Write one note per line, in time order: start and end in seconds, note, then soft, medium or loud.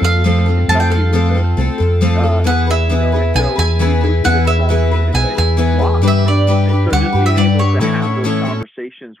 0.01 0.65 F2 medium
0.01 0.24 F4 soft
0.01 0.25 A4 soft
0.01 0.66 F5 loud
0.06 0.25 C4 soft
0.24 0.46 F3 medium
0.24 0.47 A3 medium
0.24 0.47 C4 medium
0.24 0.47 F4 medium
0.24 0.45 A4 medium
0.46 0.69 C4 soft
0.46 0.69 F4 soft
0.46 0.69 A4 medium
0.68 1.53 F2 loud
0.68 0.91 F3 medium
0.68 0.91 A3 medium
0.68 0.92 C4 medium
0.68 0.90 F4 medium
0.68 0.89 A4 medium
0.68 0.74 A5 loud
0.80 0.91 G5 loud
0.90 1.13 C4 soft
0.90 1.14 F4 medium
0.90 1.13 A4 medium
0.90 2.21 F5 medium
1.13 1.35 F3 medium
1.13 1.36 A3 medium
1.13 1.36 C4 medium
1.13 1.35 F4 medium
1.13 1.33 A4 medium
1.34 1.57 C4 soft
1.34 1.58 F4 soft
1.34 1.57 A4 soft
1.57 1.68 C2 loud
1.57 1.80 A3 medium
1.57 1.80 C4 medium
1.57 1.79 F4 medium
1.57 1.77 A4 medium
1.78 2.47 F2 medium
1.78 2.01 C4 soft
1.78 2.01 F4 medium
1.78 2.01 A4 medium
2.01 2.24 F3 medium
2.01 2.24 A3 medium
2.01 2.24 C4 medium
2.01 2.24 F4 medium
2.01 2.22 A4 loud
2.23 2.46 C4 soft
2.23 2.46 F4 medium
2.23 2.46 A4 medium
2.44 3.32 E2 loud
2.44 2.68 E3 medium
2.44 2.68 B3 medium
2.44 2.69 E4 medium
2.44 2.68 G#4 medium
2.44 2.66 B4 medium
2.44 2.70 F#5 loud
2.67 2.89 E4 soft
2.67 2.90 G#4 soft
2.67 2.90 B4 medium
2.67 3.32 E5 medium
2.89 3.12 E3 medium
2.89 3.13 B3 medium
2.89 3.13 E4 medium
2.89 3.13 G#4 medium
2.89 3.11 B4 medium
3.12 3.34 E4 soft
3.12 3.35 G#4 soft
3.12 3.35 B4 soft
3.34 3.46 B1 loud
3.34 3.57 B3 medium
3.34 3.58 E4 medium
3.34 3.57 G#4 medium
3.34 3.54 B4 medium
3.34 3.58 G#5 loud
3.56 4.21 E2 medium
3.56 3.79 E4 soft
3.56 3.80 G#4 medium
3.56 3.79 B4 medium
3.56 4.24 G#5 loud
3.79 4.02 E3 medium
3.79 4.02 B3 medium
3.79 4.02 E4 medium
3.79 4.02 G#4 medium
3.79 4.00 B4 medium
4.01 4.24 E4 soft
4.01 4.25 G#4 soft
4.01 4.24 B4 medium
4.24 5.10 E2 loud
4.24 4.46 E3 medium
4.24 4.47 B3 medium
4.24 4.47 E4 medium
4.24 4.45 G#4 medium
4.24 4.44 B4 medium
4.24 4.47 F#5 loud
4.45 4.69 E4 soft
4.45 4.69 G#4 soft
4.45 4.68 B4 medium
4.45 5.10 E5 medium
4.69 4.91 E3 medium
4.69 4.92 B3 medium
4.69 4.92 E4 medium
4.69 4.92 G#4 medium
4.69 4.90 B4 medium
4.92 5.13 E4 soft
4.92 5.14 G#4 soft
4.92 5.13 B4 medium
5.13 5.24 B1 loud
5.13 5.35 B3 medium
5.13 5.36 E4 medium
5.13 5.35 G#4 medium
5.13 5.34 B4 medium
5.13 5.35 G#5 medium
5.35 6.02 E2 medium
5.35 5.57 E4 soft
5.35 5.57 G#4 medium
5.35 5.57 B4 medium
5.35 6.05 G#5 medium
5.57 5.79 E3 medium
5.57 5.80 B3 medium
5.57 5.80 E4 medium
5.57 5.80 G#4 medium
5.57 5.78 B4 medium
5.79 6.02 E4 soft
5.79 6.03 G#4 soft
5.79 6.02 B4 medium
6.02 6.87 G2 loud
6.02 6.24 G3 medium
6.02 6.25 D4 medium
6.02 6.25 G4 medium
6.02 6.23 B4 medium
6.08 6.28 E5 medium
6.24 6.47 D4 soft
6.24 6.47 G4 medium
6.24 6.46 B4 medium
6.24 6.68 D5 medium
6.47 6.69 G3 medium
6.47 6.69 D4 medium
6.47 6.70 G4 medium
6.47 6.68 B4 medium
6.69 6.91 D4 soft
6.69 6.92 G4 soft
6.69 6.91 B4 medium
6.90 7.02 D2 loud
6.90 7.13 G3 medium
6.90 7.14 D4 medium
6.90 7.14 G4 medium
6.90 7.26 F#5 loud
6.94 7.11 B4 medium
7.13 7.79 G2 medium
7.13 7.36 G4 medium
7.13 7.35 B4 medium
7.17 7.36 D4 soft
7.26 7.36 E5 medium
7.36 7.58 G3 medium
7.36 7.58 D4 medium
7.36 7.58 G4 medium
7.36 7.57 B4 medium
7.36 7.57 D5 medium
7.59 7.82 D4 soft
7.59 7.81 G4 soft
7.59 7.80 B4 medium
7.59 8.63 C#5 medium
7.79 8.63 A2 loud
7.79 8.02 A2 medium
7.79 8.02 E3 medium
7.79 8.03 A3 medium
7.79 8.03 C#4 medium
7.79 8.02 E4 medium
7.79 8.01 C#5 medium
8.02 8.24 A3 soft
8.02 8.24 C#4 medium
8.02 8.25 E4 medium
8.02 8.24 C#5 medium
8.24 8.46 A2 medium
8.24 8.46 E3 medium
8.24 8.47 A3 medium
8.24 8.46 C#4 medium
8.24 8.45 E4 medium
8.24 8.44 C#5 loud
8.45 8.63 A3 soft
8.45 8.63 C#4 soft
8.45 8.63 E4 medium
8.45 8.63 C#5 medium